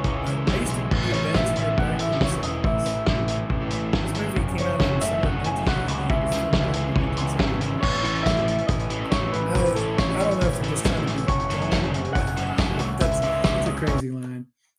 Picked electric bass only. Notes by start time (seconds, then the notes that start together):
0.05 C#2
0.27 C#2
0.48 C#2
0.69 B1
0.91 A1
1.35 A1
1.57 A1
1.78 A1
2.00 A1
2.21 C#2
2.43 E1
2.65 A1
3.07 A1
3.50 A1
3.71 A1
3.93 G#1
4.37 F#1
4.80 F#1
5.01 F#1
5.23 F#1
5.45 F#1
5.67 B1
5.87 C#2
6.10 C#2
6.53 C#2
6.96 C#2
7.18 C#2
7.39 G#1
7.83 A1
8.05 A1
8.26 A1
8.69 A1
9.12 A1
9.35 A1
9.55 A1
9.77 A1
9.98 A1
10.42 A1
10.86 A1
11.07 A1
11.29 F#1
11.50 F#1
11.72 F#1
12.15 F#1
12.59 F#1
12.80 C2
13.01 C#2
13.23 C#2
13.45 C#2
13.88 C#2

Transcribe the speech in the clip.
But I used to be a bouncer here back in the 70s. This movie came out in summer of 1980. It was filmed probably in 1979. Yeah. I I don't know if they're just trying to be dumb or what. that's it's a crazy line.